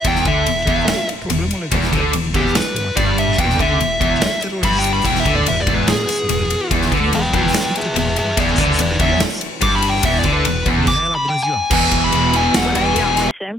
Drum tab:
CC |----------------|----------------|----------------|x---------------|
RD |x-x-x-x-x-x-x-x-|x-x-x-x-x-x-x-x-|x-x-x-x-x-x-x-x-|--x-x-x-x-x-x-x-|
SD |-o------o-------|-o------o-------|-o------o-------|-o------o-------|
BD |o-o---o---------|o-o---o-----o---|o-o---o-----o---|o-o---o---------|

CC |----------------|----------------|--------x-------|x---------------|
RD |x-x-x-x-x-x-x-x-|x-x-x-x-x-x-x-x-|x-x-x-x---------|--x-x-x-x-x-x-x-|
SD |-o------o-------|--------o-------|----------------|--------o-----o-|
BD |o-o---o---------|o-o---o-----o---|o-o---o-o-------|o-o-------------|